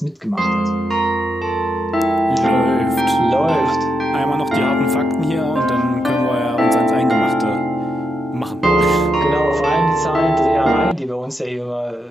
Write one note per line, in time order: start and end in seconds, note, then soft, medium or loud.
0.38 4.48 F3 medium
0.38 0.88 C6 medium
0.91 1.40 A#5 medium
1.42 1.92 A5 medium
1.93 2.44 E5 medium
2.43 4.47 C4 soft
2.43 4.47 A4 soft
2.43 2.95 F5 medium
2.97 3.47 G5 medium
3.49 3.98 A5 medium
4.00 4.50 G5 medium
4.51 8.58 A3 medium
4.51 5.51 F5 medium
5.56 6.05 C5 medium
6.05 6.55 D5 medium
6.58 8.58 C4 soft
6.58 8.58 A4 soft
6.58 7.07 E5 medium
7.10 8.07 F5 medium
8.63 10.63 D3 medium
8.63 10.63 D4 soft
8.63 10.63 F4 medium
8.63 9.12 C6 medium
9.14 9.62 A#5 medium
9.64 10.13 A5 medium
10.15 10.64 E5 medium
10.65 10.91 A#3 medium
10.65 10.91 D4 soft
10.65 10.91 G4 soft
10.65 10.91 F5 medium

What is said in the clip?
mitgemacht hat. Läuft. Läuft einmal noch die harten Fakten hier und dann können wir ja uns ans Eingemachte machen. Genau, vor allem die Zahlendreherei, die bei uns ja immer,